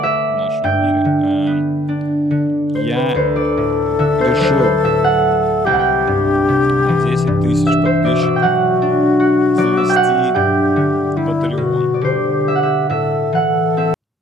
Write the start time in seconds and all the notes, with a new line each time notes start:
Already playing: D3 A3 F#4 A4 C5 D5 F#5
0.03 E5
0.64 G2 G5
1.05 D3
1.47 B3
1.89 D4
2.31 D3
2.75 C5
2.95 B4
3.14 D2 A4 C5
3.36 D5
3.57 A2
3.99 D3 E5
4.21 C5
4.37 F#3 D5
4.42 C5
4.59 B4
4.63 C5
4.84 A2 E5
5.04 F#5
5.65 C2 G4 G5
5.73 F#5
5.79 G5
6.07 G2
6.49 C3
6.89 E3
7.27 G2
7.66 E5
7.85 C5
8.05 B2 F#4 D5
8.23 E5
8.36 G5
8.42 F#3 F#5
8.82 D4
9.20 F#4
9.58 F#3 D5
9.77 E5
9.89 G5
9.96 F#5
10.34 G2 G4 G5
10.76 D3
11.17 G3 E4
11.52 G4
11.58 B2 F#4
11.94 D5
12.01 D3 G4 C5
12.48 E5
12.55 F#5
12.63 E5
12.90 A2 A4 E5
13.33 E3 F#5
13.77 C4 E5